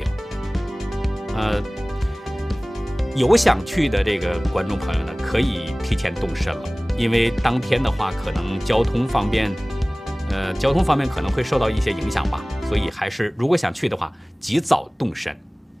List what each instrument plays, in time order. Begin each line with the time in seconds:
Already playing: analog synth pad G4 B4 D5 B5, electric grand piano B4
0.06 fingered electric bass G1, kick, closed hi-hat
0.18 electric grand piano A4, closed hi-hat
0.31 fingered electric bass G1, tine electric piano G3 B3 D4 G4, closed hi-hat
0.43 fingered electric bass G1, snare, closed hi-hat
0.55 fingered electric bass G1, electric grand piano F4, kick, snare, closed hi-hat
0.67 tine electric piano G3 B3 D4 G4, closed hi-hat
0.80 fingered electric bass G1, closed hi-hat
0.92 fingered electric bass G1, electric grand piano G4, closed hi-hat
1.04 fingered electric bass G1, tine electric piano G3 B3 D4 G4, kick, closed hi-hat
1.16 closed hi-hat
1.28 fingered electric bass G1, electric grand piano F4, closed hi-hat
1.41 fingered electric bass G1, tine electric piano G3 B3 D4 G4, closed hi-hat
1.53 fingered electric bass G1, kick, snare, closed hi-hat
1.64 electric grand piano B4, closed hi-hat
1.77 fingered electric bass G1, tine electric piano G3 B3 D4 G4, closed hi-hat
1.89 fingered electric bass G1, electric grand piano G4, closed hi-hat
2.01 fingered electric bass D2, kick, closed hi-hat
2.15 closed hi-hat
2.26 fingered electric bass D2, tine electric piano G3 B3 D4 G4, electric grand piano G4, closed hi-hat
2.38 fingered electric bass D2, closed hi-hat
2.50 fingered electric bass G1, kick, snare, closed hi-hat
2.62 tine electric piano G3 B3 D4 G4, electric grand piano F4, closed hi-hat
2.75 fingered electric bass G1, closed hi-hat
2.87 fingered electric bass G1, closed hi-hat
2.99 fingered electric bass C2, tine electric piano G3 C4 E4 G4, analog synth pad C4 E5 G5, electric grand piano C5, kick, closed hi-hat
3.11 closed hi-hat
3.23 fingered electric bass C2, closed hi-hat
3.36 fingered electric bass C2, tine electric piano G3 C4 E4 G4, electric grand piano D5, closed hi-hat
3.48 fingered electric bass C2, kick, snare, closed hi-hat
3.60 closed hi-hat
3.72 fingered electric bass G1, tine electric piano G3 C4 E4 G4, electric grand piano D5, closed hi-hat
3.84 fingered electric bass C2, closed hi-hat
3.97 fingered electric bass C2, kick, closed hi-hat
4.09 electric grand piano B4, closed hi-hat
4.21 fingered electric bass C2, tine electric piano G3 C4 E4 G4, closed hi-hat
4.33 fingered electric bass C2, snare, closed hi-hat
4.45 fingered electric bass C2, electric grand piano G4, kick, snare, closed hi-hat
4.58 tine electric piano G3 C4 E4 G4, closed hi-hat
4.69 fingered electric bass C2, closed hi-hat
4.82 fingered electric bass C2, electric grand piano A4, closed hi-hat
4.94 fingered electric bass C2, tine electric piano G3 C4 E4 G4, kick, closed hi-hat
5.07 closed hi-hat
5.19 fingered electric bass C2, electric grand piano G4, closed hi-hat
5.31 fingered electric bass C2, tine electric piano G3 C4 E4 G4, closed hi-hat
5.43 fingered electric bass C2, kick, snare, closed hi-hat
5.55 electric grand piano C5, closed hi-hat
5.67 fingered electric bass C2, tine electric piano G3 C4 E4 G4, closed hi-hat
5.80 fingered electric bass C2, electric grand piano A4, closed hi-hat
5.92 fingered electric bass G1, kick, closed hi-hat
6.04 closed hi-hat
6.16 fingered electric bass G1, tine electric piano G3 C4 E4 G4, electric grand piano B4, closed hi-hat
6.28 fingered electric bass G1, closed hi-hat
6.41 fingered electric bass E2, kick, snare, closed hi-hat
6.52 tine electric piano G3 C4 E4 G4, electric grand piano D5, closed hi-hat
6.65 fingered electric bass E2, closed hi-hat
6.77 fingered electric bass E2, closed hi-hat
6.89 fingered electric bass G1, tine electric piano G3 B3 D4 G4, analog synth pad G4 B4 D5 B5, electric grand piano B4, kick, closed hi-hat
7.00 closed hi-hat
7.14 fingered electric bass G1, closed hi-hat
7.25 fingered electric bass G1, tine electric piano G3 B3 D4 G4, electric grand piano B4, closed hi-hat
7.38 fingered electric bass G1, kick, snare, closed hi-hat
7.50 closed hi-hat
7.62 fingered electric bass G2, tine electric piano G3 B3 D4 G4, electric grand piano B4, closed hi-hat
7.75 fingered electric bass G1, closed hi-hat
7.87 fingered electric bass G1, kick, closed hi-hat
7.99 electric grand piano A4, closed hi-hat
8.11 fingered electric bass G1, tine electric piano G3 B3 D4 G4, closed hi-hat
8.24 fingered electric bass G1, snare, closed hi-hat
8.36 fingered electric bass G1, electric grand piano F4, kick, snare, closed hi-hat
8.48 tine electric piano G3 B3 D4 G4, closed hi-hat
8.60 fingered electric bass G1, closed hi-hat
8.72 fingered electric bass G1, electric grand piano G4, closed hi-hat
8.84 fingered electric bass G1, tine electric piano G3 B3 D4 G4, kick, closed hi-hat
8.96 closed hi-hat
9.09 fingered electric bass G1, electric grand piano F4, closed hi-hat
9.21 fingered electric bass G1, tine electric piano G3 B3 D4 G4, closed hi-hat
9.34 fingered electric bass G1, kick, snare, closed hi-hat
9.45 electric grand piano B4, closed hi-hat
9.57 fingered electric bass G1, tine electric piano G3 B3 D4 G4, closed hi-hat
9.70 fingered electric bass G1, electric grand piano G4, closed hi-hat
9.82 fingered electric bass D2, kick, closed hi-hat
9.95 closed hi-hat
10.06 fingered electric bass D2, tine electric piano G3 B3 D4 G4, electric grand piano G4, closed hi-hat
10.19 fingered electric bass D2, closed hi-hat
10.30 fingered electric bass G1, kick, snare, closed hi-hat
10.43 tine electric piano G3 B3 D4 G4, electric grand piano F4, closed hi-hat
10.55 fingered electric bass G1, closed hi-hat
10.67 fingered electric bass G1, closed hi-hat
10.79 fingered electric bass C2, tine electric piano G3 C4 E4 G4, electric grand piano G4, analog synth pad C5 E5 C6, kick, closed hi-hat
10.91 closed hi-hat
11.04 fingered electric bass C2, closed hi-hat
11.16 fingered electric bass C2, tine electric piano G3 C4 E4 G4, electric grand piano A4, closed hi-hat
11.28 fingered electric bass C2, kick, snare, closed hi-hat
11.41 closed hi-hat
11.53 fingered electric bass G1, tine electric piano G3 C4 E4 G4, electric grand piano A4, closed hi-hat
11.65 fingered electric bass C2, closed hi-hat
11.77 fingered electric bass C2, kick, closed hi-hat
11.90 electric grand piano E4, closed hi-hat
12.01 fingered electric bass C2, tine electric piano G3 C4 E4 G4, closed hi-hat
12.14 fingered electric bass C2, snare, closed hi-hat
12.25 fingered electric bass C2, electric grand piano D4, kick, snare, closed hi-hat
12.38 tine electric piano G3 C4 E4 G4, closed hi-hat
12.50 fingered electric bass C2, closed hi-hat
12.62 fingered electric bass C2, electric grand piano E4, closed hi-hat
12.75 fingered electric bass C2, tine electric piano G3 C4 E4 G4, kick, closed hi-hat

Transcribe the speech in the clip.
了。呃，有想去的这个观众朋友呢，可以提前动身了，因为当天的话，可能交通方便。呃，交通方面可能会受到一些影响吧，所以还是如果想去的话，及早动身。